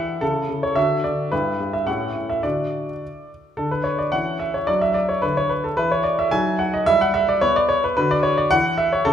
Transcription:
Already playing: E3 E4 G4 E5 F#5
0.21 C#3 E4 A4
0.49 C#3
0.63 C#5
0.76 D3 F#4 A4 E5
1.04 D3 D5
1.32 G2 E4 G4 B4
1.60 G2
1.73 E5
1.87 A2 C#4 G4 F#5
2.16 A2
2.29 E5
2.43 D3 D4 F#4 D5
3.57 D3 D4 A4
3.71 B4
3.84 C#5
3.98 D5
4.12 E3 C#4 F#5
4.39 E5
4.54 C#5
4.67 F#3 D4 D5
4.81 E5
4.94 D5
5.09 C#5
5.22 D3 B4
5.37 C#5
5.49 B4
5.64 A4
5.77 E3 E4 B4
5.91 C#5
6.04 D5
6.19 E5
6.31 F#3 D#4 G#5
6.59 F#5
6.74 D#5
6.86 G3 E4 E5
7.01 F#5
7.14 E5
7.29 D5
7.41 B3 C#5
7.56 D5
7.69 C#5
7.84 B4
7.97 D3 F#4 B4
8.11 D5
8.23 C#5
8.38 D5
8.51 E3 E4 F#5
8.78 E5
8.93 C#5
9.05 C#3 E4 A4

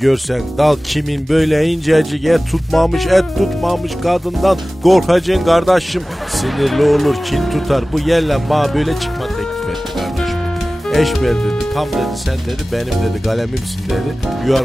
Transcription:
0.38 C2 A#3 C4 D#4 F#4, kick, open hi-hat
0.72 closed hi-hat
1.06 closed hi-hat
1.27 open hi-hat
1.38 F2, kick, open hi-hat
1.72 open hi-hat
1.92 A3 C#4 D#4 F#4
2.04 closed hi-hat
2.25 A#2 G#3 C4 C#4 F4, open hi-hat
2.37 A#1, kick, open hi-hat
2.70 C#4, closed hi-hat
2.91 F#4, open hi-hat
3.03 closed hi-hat
3.07 F4
3.28 D#4
3.35 G#1 F#3 A#3 C4 F4, kick, open hi-hat
3.69 closed hi-hat
3.90 F#3 A#3 C4 F#4, open hi-hat
4.02 open hi-hat
4.34 C#2 G#3 C4 D#4 F4, kick, open hi-hat
4.57 snare
4.69 closed hi-hat
4.89 G#3 C4 D#4 F4, snare, open hi-hat
5.01 F2, closed hi-hat
5.33 E2 G#3 B3 D4 F#4, kick, open hi-hat
5.67 closed hi-hat
5.89 open hi-hat
6.00 open hi-hat
6.33 F#2 G#3 A#3 C#4 D#4, kick, open hi-hat
6.66 closed hi-hat
6.72 D#4
6.93 G#4
6.99 closed hi-hat
7.04 F#4
7.25 F4
7.32 B1 F#3 A3 D#4 F4, kick, open hi-hat
7.64 open hi-hat
7.97 closed hi-hat
8.31 A#1 G#3 C4 C#4 F4, kick, open hi-hat
8.64 C#4, closed hi-hat
8.85 F#4, open hi-hat
8.96 closed hi-hat
9.00 F4
9.17 G#4, muted upright bass stroke
9.29 F1, kick, open hi-hat
9.34 A#4
9.74 snare
9.85 snare
9.94 G#3 C4 C#4 F4, snare
10.16 F4, muted upright bass stroke, kick, crash
10.28 F2, kick
10.61 D#2, kick, hi-hat pedal, ride
10.84 G#4
10.94 C#2 G#3 C4 D#4 F4 A#4, kick, hi-hat pedal, ride
11.15 G#4, kick, ride
11.27 A#1
11.60 C2, kick, hi-hat pedal, ride
11.92 B1 G#3 B3 D4 F4, kick, ride
12.25 D#2, kick, ride
12.37 snare
12.48 snare
12.58 F2, kick, hi-hat pedal, ride
12.80 ride
12.90 F#2 F#3 A#3 C#4 F4, kick, hi-hat pedal, ride
13.24 G#2, kick, ride
13.56 F#2, kick, hi-hat pedal, ride
13.78 ride
13.89 A#2 A#3 C4 D#4 F#4, kick, ride
14.23 C#3 G#3 C4 D#4 F4, kick, ride
14.56 C#2, kick, hi-hat pedal, ride

